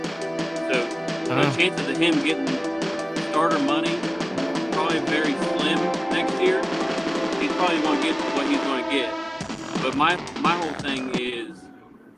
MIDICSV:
0, 0, Header, 1, 9, 480
1, 0, Start_track
1, 0, Tempo, 346821
1, 1499, Time_signature, 4, 2, 24, 8
1, 15483, End_track
2, 0, Start_track
2, 0, Title_t, "Ambient pad"
2, 0, Program_c, 0, 92
2, 0, Note_on_c, 0, 64, 91
2, 0, Note_on_c, 0, 71, 81
2, 0, Note_on_c, 0, 76, 85
2, 2105, Note_on_c, 0, 74, 86
2, 2248, Note_off_c, 0, 76, 0
2, 5337, Note_off_c, 0, 64, 0
2, 5338, Note_off_c, 0, 71, 0
2, 5338, Note_on_c, 0, 65, 86
2, 6232, Note_on_c, 0, 72, 81
2, 6249, Note_on_c, 0, 79, 77
2, 6808, Note_off_c, 0, 74, 0
2, 9660, Note_on_c, 0, 81, 76
2, 9803, Note_off_c, 0, 79, 0
2, 12058, Note_off_c, 0, 65, 0
2, 12058, Note_off_c, 0, 72, 0
2, 12058, Note_off_c, 0, 81, 0
2, 15483, End_track
3, 0, Start_track
3, 0, Title_t, "String section"
3, 0, Program_c, 1, 48
3, 0, Note_on_c, 1, 52, 82
3, 0, Note_on_c, 1, 59, 76
3, 0, Note_on_c, 1, 67, 75
3, 0, Note_on_c, 1, 74, 88
3, 5283, Note_off_c, 1, 52, 0
3, 5283, Note_off_c, 1, 59, 0
3, 5283, Note_off_c, 1, 67, 0
3, 5283, Note_off_c, 1, 74, 0
3, 5337, Note_on_c, 1, 53, 81
3, 5337, Note_on_c, 1, 60, 74
3, 5337, Note_on_c, 1, 69, 75
3, 5337, Note_on_c, 1, 74, 91
3, 9139, Note_off_c, 1, 74, 0
3, 9177, Note_on_c, 1, 76, 96
3, 12962, Note_off_c, 1, 60, 0
3, 12962, Note_off_c, 1, 69, 0
3, 12963, Note_off_c, 1, 53, 0
3, 12979, Note_off_c, 1, 76, 0
3, 15483, End_track
4, 0, Start_track
4, 0, Title_t, "Synth pluck"
4, 0, Program_c, 2, 84
4, 57, Note_on_c, 2, 64, 100
4, 234, Note_off_c, 2, 64, 0
4, 297, Note_on_c, 2, 67, 100
4, 415, Note_off_c, 2, 67, 0
4, 538, Note_on_c, 2, 64, 105
4, 608, Note_off_c, 2, 64, 0
4, 778, Note_on_c, 2, 64, 100
4, 954, Note_off_c, 2, 64, 0
4, 1018, Note_on_c, 2, 67, 107
4, 1135, Note_off_c, 2, 67, 0
4, 1258, Note_on_c, 2, 64, 105
4, 1329, Note_off_c, 2, 64, 0
4, 1498, Note_on_c, 2, 64, 102
4, 1674, Note_off_c, 2, 64, 0
4, 1738, Note_on_c, 2, 67, 100
4, 1856, Note_off_c, 2, 67, 0
4, 1978, Note_on_c, 2, 64, 99
4, 2049, Note_off_c, 2, 64, 0
4, 2219, Note_on_c, 2, 64, 98
4, 2394, Note_off_c, 2, 64, 0
4, 2458, Note_on_c, 2, 67, 102
4, 2575, Note_off_c, 2, 67, 0
4, 2698, Note_on_c, 2, 64, 100
4, 2769, Note_off_c, 2, 64, 0
4, 2938, Note_on_c, 2, 64, 102
4, 3114, Note_off_c, 2, 64, 0
4, 3178, Note_on_c, 2, 67, 105
4, 3295, Note_off_c, 2, 67, 0
4, 3418, Note_on_c, 2, 64, 100
4, 3488, Note_off_c, 2, 64, 0
4, 3658, Note_on_c, 2, 64, 107
4, 3834, Note_off_c, 2, 64, 0
4, 3898, Note_on_c, 2, 67, 102
4, 4015, Note_off_c, 2, 67, 0
4, 4138, Note_on_c, 2, 64, 100
4, 4209, Note_off_c, 2, 64, 0
4, 4379, Note_on_c, 2, 64, 105
4, 4554, Note_off_c, 2, 64, 0
4, 4618, Note_on_c, 2, 67, 100
4, 4735, Note_off_c, 2, 67, 0
4, 4859, Note_on_c, 2, 64, 104
4, 4929, Note_off_c, 2, 64, 0
4, 5099, Note_on_c, 2, 64, 105
4, 5274, Note_off_c, 2, 64, 0
4, 5339, Note_on_c, 2, 64, 100
4, 5409, Note_off_c, 2, 64, 0
4, 5578, Note_on_c, 2, 64, 105
4, 5754, Note_off_c, 2, 64, 0
4, 5818, Note_on_c, 2, 67, 101
4, 5936, Note_off_c, 2, 67, 0
4, 6058, Note_on_c, 2, 64, 101
4, 6128, Note_off_c, 2, 64, 0
4, 6298, Note_on_c, 2, 64, 106
4, 6474, Note_off_c, 2, 64, 0
4, 6538, Note_on_c, 2, 67, 96
4, 6655, Note_off_c, 2, 67, 0
4, 6778, Note_on_c, 2, 64, 104
4, 6849, Note_off_c, 2, 64, 0
4, 7018, Note_on_c, 2, 64, 106
4, 7194, Note_off_c, 2, 64, 0
4, 7258, Note_on_c, 2, 67, 102
4, 7375, Note_off_c, 2, 67, 0
4, 7498, Note_on_c, 2, 64, 105
4, 7569, Note_off_c, 2, 64, 0
4, 7738, Note_on_c, 2, 64, 99
4, 7914, Note_off_c, 2, 64, 0
4, 7978, Note_on_c, 2, 67, 100
4, 8095, Note_off_c, 2, 67, 0
4, 8218, Note_on_c, 2, 64, 107
4, 8288, Note_off_c, 2, 64, 0
4, 8458, Note_on_c, 2, 64, 103
4, 8634, Note_off_c, 2, 64, 0
4, 8697, Note_on_c, 2, 67, 102
4, 8815, Note_off_c, 2, 67, 0
4, 8938, Note_on_c, 2, 64, 108
4, 9009, Note_off_c, 2, 64, 0
4, 9178, Note_on_c, 2, 64, 106
4, 9354, Note_off_c, 2, 64, 0
4, 9418, Note_on_c, 2, 67, 104
4, 9536, Note_off_c, 2, 67, 0
4, 9658, Note_on_c, 2, 64, 99
4, 9729, Note_off_c, 2, 64, 0
4, 9899, Note_on_c, 2, 64, 98
4, 10074, Note_off_c, 2, 64, 0
4, 10138, Note_on_c, 2, 67, 105
4, 10256, Note_off_c, 2, 67, 0
4, 10378, Note_on_c, 2, 64, 100
4, 10449, Note_off_c, 2, 64, 0
4, 10619, Note_on_c, 2, 64, 106
4, 10794, Note_off_c, 2, 64, 0
4, 10859, Note_on_c, 2, 67, 108
4, 10976, Note_off_c, 2, 67, 0
4, 11099, Note_on_c, 2, 64, 103
4, 11169, Note_off_c, 2, 64, 0
4, 11339, Note_on_c, 2, 64, 104
4, 11515, Note_off_c, 2, 64, 0
4, 11579, Note_on_c, 2, 67, 101
4, 11696, Note_off_c, 2, 67, 0
4, 11818, Note_on_c, 2, 64, 99
4, 11889, Note_off_c, 2, 64, 0
4, 15483, End_track
5, 0, Start_track
5, 0, Title_t, "Detuned saw bass"
5, 0, Program_c, 3, 39
5, 13019, Note_on_c, 3, 28, 96
5, 13479, Note_off_c, 3, 28, 0
5, 13498, Note_on_c, 3, 31, 96
5, 14199, Note_off_c, 3, 31, 0
5, 14698, Note_on_c, 3, 28, 95
5, 15399, Note_off_c, 3, 28, 0
5, 15418, Note_on_c, 3, 28, 93
5, 15483, Note_off_c, 3, 28, 0
5, 15483, End_track
6, 0, Start_track
6, 0, Title_t, "Impact"
6, 0, Program_c, 4, 103
6, 13018, Note_on_c, 4, 60, 79
6, 14938, Note_off_c, 4, 60, 0
6, 15483, End_track
7, 0, Start_track
7, 0, Title_t, "Riser"
7, 0, Program_c, 5, 103
7, 0, Note_on_c, 5, 60, 81
7, 13018, Note_off_c, 5, 60, 0
7, 15483, End_track
8, 0, Start_track
8, 0, Title_t, "Swell"
8, 0, Program_c, 6, 103
8, 12058, Note_on_c, 6, 60, 77
8, 13018, Note_off_c, 6, 60, 0
8, 15483, End_track
9, 0, Start_track
9, 0, Title_t, "Drums"
9, 57, Note_on_c, 9, 38, 52
9, 57, Note_on_c, 9, 42, 91
9, 58, Note_on_c, 9, 36, 96
9, 196, Note_off_c, 9, 38, 0
9, 196, Note_off_c, 9, 42, 0
9, 197, Note_off_c, 9, 36, 0
9, 298, Note_on_c, 9, 42, 67
9, 436, Note_off_c, 9, 42, 0
9, 537, Note_on_c, 9, 38, 55
9, 537, Note_on_c, 9, 42, 91
9, 538, Note_on_c, 9, 36, 100
9, 676, Note_off_c, 9, 36, 0
9, 676, Note_off_c, 9, 38, 0
9, 676, Note_off_c, 9, 42, 0
9, 778, Note_on_c, 9, 42, 65
9, 916, Note_off_c, 9, 42, 0
9, 1018, Note_on_c, 9, 36, 99
9, 1018, Note_on_c, 9, 38, 55
9, 1018, Note_on_c, 9, 42, 88
9, 1138, Note_off_c, 9, 42, 0
9, 1138, Note_on_c, 9, 42, 36
9, 1156, Note_off_c, 9, 38, 0
9, 1157, Note_off_c, 9, 36, 0
9, 1258, Note_off_c, 9, 42, 0
9, 1258, Note_on_c, 9, 42, 64
9, 1396, Note_off_c, 9, 42, 0
9, 1498, Note_on_c, 9, 36, 98
9, 1498, Note_on_c, 9, 38, 58
9, 1498, Note_on_c, 9, 42, 90
9, 1636, Note_off_c, 9, 38, 0
9, 1636, Note_off_c, 9, 42, 0
9, 1637, Note_off_c, 9, 36, 0
9, 1737, Note_on_c, 9, 42, 65
9, 1876, Note_off_c, 9, 42, 0
9, 1977, Note_on_c, 9, 38, 59
9, 1977, Note_on_c, 9, 42, 87
9, 1978, Note_on_c, 9, 36, 99
9, 2116, Note_off_c, 9, 38, 0
9, 2116, Note_off_c, 9, 42, 0
9, 2117, Note_off_c, 9, 36, 0
9, 2217, Note_on_c, 9, 42, 65
9, 2356, Note_off_c, 9, 42, 0
9, 2457, Note_on_c, 9, 38, 60
9, 2457, Note_on_c, 9, 42, 90
9, 2458, Note_on_c, 9, 36, 97
9, 2596, Note_off_c, 9, 38, 0
9, 2596, Note_off_c, 9, 42, 0
9, 2597, Note_off_c, 9, 36, 0
9, 2698, Note_on_c, 9, 42, 63
9, 2836, Note_off_c, 9, 42, 0
9, 2938, Note_on_c, 9, 38, 61
9, 2938, Note_on_c, 9, 42, 86
9, 2939, Note_on_c, 9, 36, 99
9, 3058, Note_off_c, 9, 42, 0
9, 3058, Note_on_c, 9, 42, 36
9, 3076, Note_off_c, 9, 38, 0
9, 3077, Note_off_c, 9, 36, 0
9, 3178, Note_off_c, 9, 42, 0
9, 3178, Note_on_c, 9, 42, 64
9, 3316, Note_off_c, 9, 42, 0
9, 3418, Note_on_c, 9, 36, 96
9, 3418, Note_on_c, 9, 38, 64
9, 3418, Note_on_c, 9, 42, 88
9, 3557, Note_off_c, 9, 36, 0
9, 3557, Note_off_c, 9, 38, 0
9, 3557, Note_off_c, 9, 42, 0
9, 3658, Note_on_c, 9, 42, 63
9, 3797, Note_off_c, 9, 42, 0
9, 3898, Note_on_c, 9, 36, 94
9, 3898, Note_on_c, 9, 38, 66
9, 3898, Note_on_c, 9, 42, 85
9, 4037, Note_off_c, 9, 36, 0
9, 4037, Note_off_c, 9, 38, 0
9, 4037, Note_off_c, 9, 42, 0
9, 4138, Note_on_c, 9, 42, 63
9, 4277, Note_off_c, 9, 42, 0
9, 4378, Note_on_c, 9, 38, 68
9, 4378, Note_on_c, 9, 42, 86
9, 4379, Note_on_c, 9, 36, 101
9, 4517, Note_off_c, 9, 36, 0
9, 4517, Note_off_c, 9, 38, 0
9, 4517, Note_off_c, 9, 42, 0
9, 4618, Note_on_c, 9, 42, 60
9, 4757, Note_off_c, 9, 42, 0
9, 4858, Note_on_c, 9, 36, 100
9, 4858, Note_on_c, 9, 38, 69
9, 4858, Note_on_c, 9, 42, 87
9, 4978, Note_off_c, 9, 42, 0
9, 4978, Note_on_c, 9, 42, 34
9, 4997, Note_off_c, 9, 36, 0
9, 4997, Note_off_c, 9, 38, 0
9, 5098, Note_off_c, 9, 42, 0
9, 5098, Note_on_c, 9, 42, 62
9, 5236, Note_off_c, 9, 42, 0
9, 5338, Note_on_c, 9, 36, 103
9, 5338, Note_on_c, 9, 38, 71
9, 5338, Note_on_c, 9, 42, 90
9, 5476, Note_off_c, 9, 38, 0
9, 5476, Note_off_c, 9, 42, 0
9, 5477, Note_off_c, 9, 36, 0
9, 5578, Note_on_c, 9, 38, 75
9, 5578, Note_on_c, 9, 42, 65
9, 5717, Note_off_c, 9, 38, 0
9, 5717, Note_off_c, 9, 42, 0
9, 5818, Note_on_c, 9, 36, 100
9, 5818, Note_on_c, 9, 38, 75
9, 5818, Note_on_c, 9, 42, 88
9, 5957, Note_off_c, 9, 36, 0
9, 5957, Note_off_c, 9, 38, 0
9, 5957, Note_off_c, 9, 42, 0
9, 6058, Note_on_c, 9, 38, 79
9, 6058, Note_on_c, 9, 42, 63
9, 6197, Note_off_c, 9, 38, 0
9, 6197, Note_off_c, 9, 42, 0
9, 6298, Note_on_c, 9, 36, 98
9, 6298, Note_on_c, 9, 38, 78
9, 6298, Note_on_c, 9, 42, 84
9, 6437, Note_off_c, 9, 36, 0
9, 6437, Note_off_c, 9, 38, 0
9, 6437, Note_off_c, 9, 42, 0
9, 6538, Note_on_c, 9, 38, 81
9, 6538, Note_on_c, 9, 42, 63
9, 6677, Note_off_c, 9, 38, 0
9, 6677, Note_off_c, 9, 42, 0
9, 6778, Note_on_c, 9, 36, 101
9, 6778, Note_on_c, 9, 38, 76
9, 6778, Note_on_c, 9, 42, 86
9, 6899, Note_off_c, 9, 42, 0
9, 6899, Note_on_c, 9, 42, 35
9, 6917, Note_off_c, 9, 36, 0
9, 6917, Note_off_c, 9, 38, 0
9, 7019, Note_off_c, 9, 42, 0
9, 7019, Note_on_c, 9, 38, 85
9, 7019, Note_on_c, 9, 42, 63
9, 7157, Note_off_c, 9, 38, 0
9, 7157, Note_off_c, 9, 42, 0
9, 7258, Note_on_c, 9, 36, 103
9, 7259, Note_on_c, 9, 38, 84
9, 7259, Note_on_c, 9, 42, 91
9, 7397, Note_off_c, 9, 36, 0
9, 7397, Note_off_c, 9, 38, 0
9, 7397, Note_off_c, 9, 42, 0
9, 7499, Note_on_c, 9, 38, 83
9, 7499, Note_on_c, 9, 42, 65
9, 7638, Note_off_c, 9, 38, 0
9, 7638, Note_off_c, 9, 42, 0
9, 7738, Note_on_c, 9, 36, 97
9, 7739, Note_on_c, 9, 38, 82
9, 7739, Note_on_c, 9, 42, 92
9, 7877, Note_off_c, 9, 36, 0
9, 7877, Note_off_c, 9, 38, 0
9, 7877, Note_off_c, 9, 42, 0
9, 7979, Note_on_c, 9, 38, 88
9, 7979, Note_on_c, 9, 42, 68
9, 8117, Note_off_c, 9, 38, 0
9, 8117, Note_off_c, 9, 42, 0
9, 8218, Note_on_c, 9, 36, 100
9, 8219, Note_on_c, 9, 38, 85
9, 8219, Note_on_c, 9, 42, 92
9, 8357, Note_off_c, 9, 36, 0
9, 8357, Note_off_c, 9, 38, 0
9, 8357, Note_off_c, 9, 42, 0
9, 8458, Note_on_c, 9, 38, 85
9, 8458, Note_on_c, 9, 42, 66
9, 8596, Note_off_c, 9, 38, 0
9, 8596, Note_off_c, 9, 42, 0
9, 8698, Note_on_c, 9, 36, 98
9, 8698, Note_on_c, 9, 38, 85
9, 8698, Note_on_c, 9, 42, 90
9, 8819, Note_off_c, 9, 42, 0
9, 8819, Note_on_c, 9, 42, 37
9, 8837, Note_off_c, 9, 36, 0
9, 8837, Note_off_c, 9, 38, 0
9, 8939, Note_off_c, 9, 42, 0
9, 8939, Note_on_c, 9, 38, 92
9, 8939, Note_on_c, 9, 42, 67
9, 9077, Note_off_c, 9, 38, 0
9, 9077, Note_off_c, 9, 42, 0
9, 9178, Note_on_c, 9, 36, 104
9, 9179, Note_on_c, 9, 38, 90
9, 9179, Note_on_c, 9, 42, 95
9, 9299, Note_off_c, 9, 38, 0
9, 9299, Note_on_c, 9, 38, 84
9, 9317, Note_off_c, 9, 36, 0
9, 9317, Note_off_c, 9, 42, 0
9, 9418, Note_off_c, 9, 38, 0
9, 9418, Note_on_c, 9, 38, 92
9, 9418, Note_on_c, 9, 42, 69
9, 9538, Note_off_c, 9, 38, 0
9, 9538, Note_on_c, 9, 38, 84
9, 9557, Note_off_c, 9, 42, 0
9, 9658, Note_off_c, 9, 38, 0
9, 9658, Note_on_c, 9, 38, 94
9, 9658, Note_on_c, 9, 42, 93
9, 9659, Note_on_c, 9, 36, 98
9, 9778, Note_off_c, 9, 38, 0
9, 9778, Note_on_c, 9, 38, 83
9, 9797, Note_off_c, 9, 36, 0
9, 9797, Note_off_c, 9, 42, 0
9, 9899, Note_off_c, 9, 38, 0
9, 9899, Note_on_c, 9, 38, 97
9, 9899, Note_on_c, 9, 42, 70
9, 10019, Note_off_c, 9, 38, 0
9, 10019, Note_on_c, 9, 38, 85
9, 10037, Note_off_c, 9, 42, 0
9, 10138, Note_off_c, 9, 38, 0
9, 10138, Note_on_c, 9, 36, 98
9, 10138, Note_on_c, 9, 38, 99
9, 10138, Note_on_c, 9, 42, 92
9, 10258, Note_off_c, 9, 38, 0
9, 10258, Note_on_c, 9, 38, 89
9, 10277, Note_off_c, 9, 36, 0
9, 10277, Note_off_c, 9, 42, 0
9, 10378, Note_off_c, 9, 38, 0
9, 10378, Note_on_c, 9, 38, 98
9, 10378, Note_on_c, 9, 42, 66
9, 10499, Note_off_c, 9, 38, 0
9, 10499, Note_on_c, 9, 38, 84
9, 10517, Note_off_c, 9, 42, 0
9, 10619, Note_off_c, 9, 38, 0
9, 10619, Note_on_c, 9, 36, 105
9, 10619, Note_on_c, 9, 38, 96
9, 10619, Note_on_c, 9, 42, 93
9, 10739, Note_off_c, 9, 38, 0
9, 10739, Note_off_c, 9, 42, 0
9, 10739, Note_on_c, 9, 38, 85
9, 10739, Note_on_c, 9, 42, 38
9, 10757, Note_off_c, 9, 36, 0
9, 10859, Note_off_c, 9, 38, 0
9, 10859, Note_off_c, 9, 42, 0
9, 10859, Note_on_c, 9, 38, 100
9, 10859, Note_on_c, 9, 42, 67
9, 10978, Note_off_c, 9, 38, 0
9, 10978, Note_on_c, 9, 38, 92
9, 10997, Note_off_c, 9, 42, 0
9, 11098, Note_off_c, 9, 38, 0
9, 11098, Note_on_c, 9, 38, 101
9, 11098, Note_on_c, 9, 42, 101
9, 11099, Note_on_c, 9, 36, 102
9, 11218, Note_off_c, 9, 38, 0
9, 11218, Note_on_c, 9, 38, 93
9, 11237, Note_off_c, 9, 36, 0
9, 11237, Note_off_c, 9, 42, 0
9, 11338, Note_off_c, 9, 38, 0
9, 11338, Note_on_c, 9, 38, 103
9, 11338, Note_on_c, 9, 42, 71
9, 11458, Note_off_c, 9, 38, 0
9, 11458, Note_on_c, 9, 38, 96
9, 11476, Note_off_c, 9, 42, 0
9, 11578, Note_off_c, 9, 38, 0
9, 11578, Note_on_c, 9, 38, 105
9, 11578, Note_on_c, 9, 42, 102
9, 11579, Note_on_c, 9, 36, 96
9, 11698, Note_off_c, 9, 38, 0
9, 11698, Note_on_c, 9, 38, 91
9, 11716, Note_off_c, 9, 42, 0
9, 11717, Note_off_c, 9, 36, 0
9, 11818, Note_off_c, 9, 38, 0
9, 11818, Note_on_c, 9, 38, 109
9, 11818, Note_on_c, 9, 42, 71
9, 11938, Note_off_c, 9, 38, 0
9, 11938, Note_on_c, 9, 38, 97
9, 11956, Note_off_c, 9, 42, 0
9, 12077, Note_off_c, 9, 38, 0
9, 13018, Note_on_c, 9, 42, 83
9, 13018, Note_on_c, 9, 49, 103
9, 13019, Note_on_c, 9, 36, 122
9, 13138, Note_on_c, 9, 40, 52
9, 13157, Note_off_c, 9, 36, 0
9, 13157, Note_off_c, 9, 42, 0
9, 13157, Note_off_c, 9, 49, 0
9, 13258, Note_on_c, 9, 42, 96
9, 13277, Note_off_c, 9, 40, 0
9, 13396, Note_off_c, 9, 42, 0
9, 13498, Note_on_c, 9, 38, 117
9, 13498, Note_on_c, 9, 42, 80
9, 13636, Note_off_c, 9, 38, 0
9, 13636, Note_off_c, 9, 42, 0
9, 13738, Note_on_c, 9, 36, 104
9, 13739, Note_on_c, 9, 42, 98
9, 13877, Note_off_c, 9, 36, 0
9, 13877, Note_off_c, 9, 42, 0
9, 13979, Note_on_c, 9, 42, 84
9, 14098, Note_on_c, 9, 40, 39
9, 14117, Note_off_c, 9, 42, 0
9, 14218, Note_on_c, 9, 42, 98
9, 14237, Note_off_c, 9, 40, 0
9, 14338, Note_on_c, 9, 40, 38
9, 14356, Note_off_c, 9, 42, 0
9, 14457, Note_on_c, 9, 38, 117
9, 14457, Note_on_c, 9, 42, 78
9, 14476, Note_off_c, 9, 40, 0
9, 14596, Note_off_c, 9, 38, 0
9, 14596, Note_off_c, 9, 42, 0
9, 14697, Note_on_c, 9, 46, 78
9, 14836, Note_off_c, 9, 46, 0
9, 14937, Note_on_c, 9, 42, 81
9, 14938, Note_on_c, 9, 36, 127
9, 15057, Note_on_c, 9, 40, 54
9, 15076, Note_off_c, 9, 42, 0
9, 15077, Note_off_c, 9, 36, 0
9, 15178, Note_on_c, 9, 42, 94
9, 15196, Note_off_c, 9, 40, 0
9, 15316, Note_off_c, 9, 42, 0
9, 15418, Note_on_c, 9, 38, 126
9, 15418, Note_on_c, 9, 42, 80
9, 15483, Note_off_c, 9, 38, 0
9, 15483, Note_off_c, 9, 42, 0
9, 15483, End_track
0, 0, End_of_file